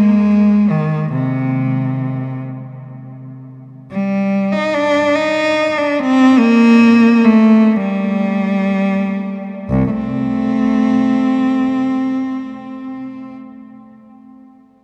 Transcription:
cello
Already playing: G#3
0.70 D#3
1.12 C3
3.91 G3
4.52 D#4
4.74 D4
5.16 D#4
5.78 D4
5.99 C4
6.39 A#3
7.25 A3
7.76 G3
9.70 C2
9.90 A3 C4

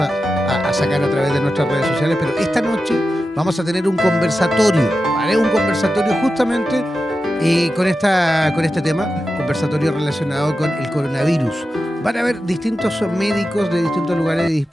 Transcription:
grand piano
Already playing: G3
0.09 B4 D5
0.23 F#2 D5 F#5
0.36 B4 D5
0.51 F#3 C5 E5
0.64 B4 D5
0.77 G2 G4 B4
1.03 G3 E4 G4
1.18 F#4 A4
1.30 G2 G4 B4
1.57 G3 F#4 A4
1.70 A4 C5
1.82 E3 B4 E5
1.96 B4 D5
2.11 E4 A4 C5
2.24 G4 B4
2.37 D#3 B4 D#5
2.64 D#4 A4 C5
2.77 G4 B4
2.90 E3 E4 G4
3.19 E4
3.45 E3
3.73 E4
3.98 A2 C5 E5
4.25 A3
4.38 A4 C5
4.51 A2 C5 E5
4.77 A3 B4 D5
4.91 A4 C5
5.04 D3 A5 C6
5.31 D4 A4 C5
5.44 B4 D5
5.57 G2 C5 E5
5.70 A4 C5
5.83 G3 B4 D5
5.97 D5 F#5
6.09 E3 E5 G5
6.39 E4
6.52 A4 C5
6.66 D3 A4 D5
6.95 D4 A4 C5
7.09 F#4 A4
7.24 G3 B3 D4 G4
7.54 B4
7.68 C5
7.84 D5
8.12 C5
8.28 E5
8.42 G2 B3 D4 G5
8.72 G3
8.85 D5
8.99 F#2 C4 D4 F#5
9.27 F#3 E5
9.40 D5
9.54 G2 B3 D4 B4
9.82 G3 G4
9.95 A4
10.09 G2 B4
10.35 G3 A4
10.49 C5
10.63 E3 B3 E4 E5
10.91 E4
11.05 B4
11.19 D#3 B3 F#4 D#5
11.46 D#4 C5
11.61 B4
11.74 E3 B3 E4 G4
12.01 E4
12.27 E3
12.54 E4
12.79 A2 C4 E4 E5
13.06 A3
13.19 C5
13.31 A2 E5
13.45 C5
13.58 A3 D5
13.71 C5
13.85 D3 D4 F#4 C6
14.11 D4 C5
14.26 D5
14.39 G2 B3 G4 E5

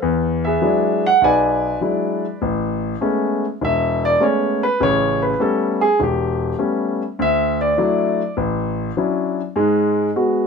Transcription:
grand piano
0.02 E2
0.45 G#4 B4 E5
0.62 F#3 G#3 D4 E4
1.06 F#5
1.21 B1 B4 D5 G#5
1.81 F#3 G#3 D4 E4
2.42 A1
3.01 G#3 A3 B3 C#4
3.62 E1 E5
4.05 D5
4.20 G#3 A3 B3 C#4 C#5
4.63 B4
4.80 A1 C#3 C#5
5.22 B4
5.40 G3 A3 B3 C#4 A4
5.81 G#4
6.00 E1 G4
6.58 G3 A3 B3 C#4
7.19 D2 E5
7.61 D5
7.78 F#3 A3 D4 E4
8.37 A1
8.97 F#3 C#4 D4 E4
9.56 G#2 G#3
10.16 G#3 B3 F#4

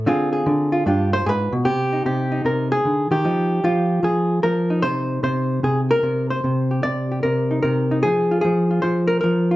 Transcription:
hollow-body jazz guitar
0.06 D3 C4 F4 G#4
0.33 G#4
0.46 D3
0.72 F4
0.86 G2 D4 F4 G4
1.13 C5
1.26 G#2 G#4 B4
1.52 B2
1.65 C3 G4
1.93 D#4
2.06 C3 G4
2.32 D#4
2.45 C3 A#4
2.72 G#4
2.85 D3
3.11 D#3 G4
3.25 F3 D#4
3.64 F3 F4
4.03 F3 G#4
4.43 F3 A#4
4.70 D#4
4.82 C3 C5
5.23 C3 C5
5.63 C3 G#4
5.91 A#4
6.03 C3
6.30 C5
6.44 C3
6.71 G4
6.83 C3 D5
7.12 G4
7.23 C3 A#4
7.51 D#4
7.63 C3 A#4
7.91 D#4
8.03 F3 G#4
8.31 F4
8.41 F3 G#4
8.71 F4
8.82 F3 C5
9.07 A#4
9.21 F3 A#4
9.51 F4

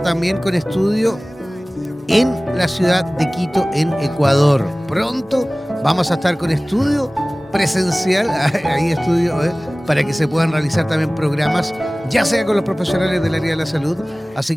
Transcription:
upright piano
Already playing: D2 B4 E5
0.30 B2 D5
0.66 D3 D4 B4
1.04 B3
1.40 F#3
1.76 D3
2.11 E2 G4 E5
2.47 B2 D5
2.82 E3 E5
3.17 B3 F#5
3.53 G3 G5
3.88 E3 D5
4.25 A2 E4 C#5
4.60 E3
4.95 A3
5.31 C#4 C#5
5.50 D5
5.69 A3 E5
5.87 F#5
6.06 C#4 G5
6.43 D2
6.80 A2
7.17 D3 A5
7.54 A3 G5
7.91 F#3 F#5
8.28 D3 A5
8.63 E2 B4 G#5
8.97 B2 F#5
9.31 E3 G#4 E5
9.67 B3
10.03 G#3
10.38 E3
10.73 A2
11.09 E3
11.45 A3 F#5
11.80 E4 E5
12.16 C#4 D5
12.33 C#5
12.52 A3
12.87 D2 F#4 D5
12.94 C#5
13.04 F#4 D5
13.23 A2
13.60 D3
13.98 A3

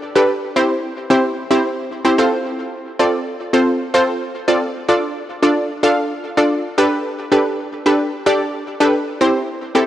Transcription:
synth pluck
0.15 D4 G4 A4 B4
0.56 C4 E4 G4 C5
1.10 C4 E4 G4 C5
1.51 C4 E4 G4 C5
2.05 C4 E4 G4 C5
2.18 C4 F4 A4 C5
2.99 C4 F4 A4 D5
3.53 C4 F4 A4 C5
3.94 C4 F4 A4 C5
4.48 C4 F4 A4 D5
4.89 D4 F4 A4 D5
5.42 D4 F4 A4 D5
5.83 D4 F4 A4 F5
6.37 D4 F4 A4 D5
6.78 D4 G4 A4 B4
7.32 D4 G4 A4 B4
7.86 D4 G4 A4 B4
8.26 D4 G4 A4 D5
8.80 D4 G4 A4 B4
9.21 C4 E4 G4 C5
9.75 C4 E4 G4 A4

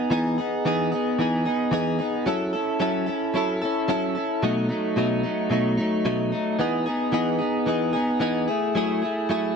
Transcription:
clean electric guitar
Already playing: B3 D#4 G#4
0.10 E3 B3 D#4 G#4
0.38 B3 D#4 G#4
0.65 E3 B3 D#4 G#4
0.92 B3 D#4 G#4
1.19 E3 B3 D#4 G#4
1.46 B3 D#4 G#4
1.71 E3 B3 D#4 G#4
1.99 B3 D#4 G#4
2.26 F#3 C#4 E4 A4
2.53 C#4 E4 A4
2.80 F#3 C#4 E4 A4
3.06 C#4 E4 A4
3.34 F#3 C#4 E4 A4
3.62 C#4 E4 A4
3.88 F#3 C#4 E4 A4
4.15 C#4 E4 A4
4.43 B2 F#3 A3 D#4
4.69 F#3 A3 D#4
4.96 B2 F#3 A3 D#4
5.23 F#3 A3 D#4
5.50 B2 F#3 A3 D#4
5.77 F#3 A3 D#4
6.05 B2 F#3 A3 D#4
6.32 F#3 A3 D#4
6.59 E3 B3 D#4 G#4
6.86 B3 D#4 G#4
7.12 E3 B3 D#4 G#4
7.39 B3 D#4 G#4
7.66 E3 B3 D#4 G#4
7.93 B3 D#4 G#4
8.20 E3 B3 D#4 G#4
8.48 A3 E4 G#4
8.75 F#3 A3 E4 G#4
9.02 A3 E4 G#4
9.29 F#3 A3 E4 G#4

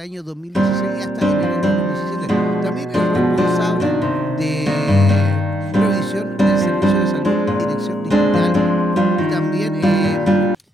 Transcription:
nylon-string guitar
0.55 A#2 G3 C4 D4
1.21 G3 C4 D4
1.42 F3
1.63 G3 C4 D4
2.29 B2 F3 G#3 D4
2.94 F3 G#3 D4
3.15 B2
3.38 F3 G#3 D4
3.80 D#3 A#3 D4
4.02 C3
4.66 D#3 A#3 D4
4.88 G2
5.09 D#3 A#3 D4
5.74 A#2 G3 C4 D4
6.39 G3 C4 D4
6.61 F3
6.82 G3 C4 D4
7.25 G#3 C4 D4
7.47 A#2
8.10 G#3 C4 D4
8.34 F3
8.54 G#3 C4 D4
8.96 G3 D4 F4
9.18 D#3
9.82 G3 D4 F4
10.04 A#2
10.26 G3 D4 F4

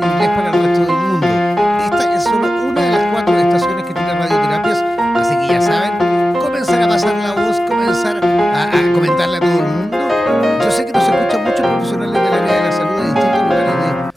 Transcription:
grand piano
0.02 F3 F4 F5
0.19 G#3 G#4 G#5
0.53 F3 F4 F5
0.88 C4 C5 C6
1.22 F3 F4 F5
1.57 G#3 G#4 G#5
1.92 F4 F5 F6
2.25 A#3 A#4 A#5
2.42 F4 F5 F6
2.76 F3 F4 F5
2.93 G#3 G#4 G#5
3.27 F3 F4 F5
3.61 C4 C5 C6
3.96 F3 F4 F5
4.30 G#3 G#4 G#5
4.64 F4 F5 F6
4.98 A#3 A#4 A#5
5.15 F4 F5 F6
5.49 F3 F4 F5
5.66 G#3 G#4 G#5
6.00 F3 F4 F5
6.34 C4 C5 C6
6.68 F3 F4 F5
7.02 G#3 G#4 G#5
7.36 F4 F5 F6
7.70 A#3 A#4 A#5
7.87 F4 F5 F6
8.22 F3 F4 F5
8.38 G#3 G#4 G#5
8.72 F3 F4 F5
9.07 C4 C5 C6
9.41 F3 F4 F5
9.59 F3 G#3 D#4
9.92 F4 G#4 C5 F5
10.10 D#4 G#4 C5 D#5
10.22 A#2 C5
10.26 G#3 C#4 G#4 A#4 C#5
10.43 D#4 D#5
10.60 F4 A#4 C#5 F5
10.94 C#3 F3 C4 G4 G5
11.12 F4 C5 C#5 F5
11.29 D#4 D#5
11.45 F4 C5 C#5 F5
11.63 C3 F3 A#3 G4 A#4 C5 G5
12.15 G4 A#4 C5 G5
12.31 F3 G#3 D#4 F4 G#4 C5 F5
12.48 D#4 G#4 C5 D#5
12.98 A#2 G#3 C#4
13.16 G#4 C#5 F5 G#5
13.33 G4 G5
13.50 F4 C5 C#5 F5
13.67 C3 C#3 F3

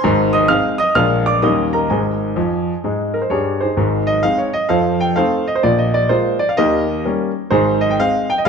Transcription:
grand piano
Already playing: C5 G#5 C6
0.04 G#1 G#2
0.33 D#5 D#6
0.48 G#3 C4 D#4 F5 F6
0.78 D#5 D#6
0.95 A#1 A#2 G#3 A#3 D4 F5 F6
1.26 D5 D6
1.42 D#2 D#3 G3 C#4 D#4 D#5 D#6
1.73 A#4 A#5
1.90 G#1 G#2 G#4 D#5 G#5
2.36 F2 F3
2.84 G#2 G#3
3.14 A#4
3.22 C5
3.30 G2 G3 G#4 C#5
3.61 D#4 G#4 C5
3.77 G#1 G#2
4.07 D#5
4.23 G#3 C4 D#4 F5
4.38 C#5
4.53 D#5
4.69 F2 F3 A4 C5 F5
5.01 G5
5.16 A3 C4 D#4 A4 C5 F5
5.47 D#5
5.55 C5
5.63 A#1 A#2 D5
5.79 D#5
5.94 D5
6.09 G#3 A#3 F4 C5
6.39 D5
6.49 F5
6.57 D#2 D#3 G4 A#4 D#5
7.05 G3 A#3 C#4
7.50 G#1 G#2 D#4 G#4 C5
7.81 D#5
7.91 G5
8.00 G#3 C4 F5
8.30 G5
8.38 D#5
8.45 F5

